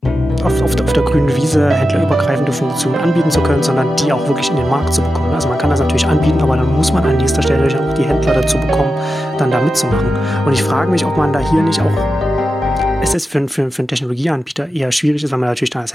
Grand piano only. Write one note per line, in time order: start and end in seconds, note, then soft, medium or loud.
0.46 0.89 G4 medium
0.88 1.73 B4 medium
1.70 2.12 E5 loud
2.11 2.96 D5 loud
2.94 3.36 C5 medium
3.34 4.95 B4 medium
7.04 7.46 G4 medium
7.45 8.30 A#4 medium
8.27 8.70 D#5 loud
8.69 9.53 C#5 loud
9.52 9.93 C5 medium
9.92 11.52 A#4 medium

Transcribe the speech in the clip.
auf, auf, der, auf der grünen Wiese händlerübergreifende Funktionen anbieten zu können, sondern die auch wirklich in den Markt zu bekommen. Also man kann das natürlich anbieten, aber dann muss man an nächster Stelle natürlich auch die Händler dazu bekommen, dann da mitzumachen. Und ich frage mich, ob man da hier nicht auch es ist für, für, für einen Technologieanbieter eher schwierig ist, weil man natürlich dann als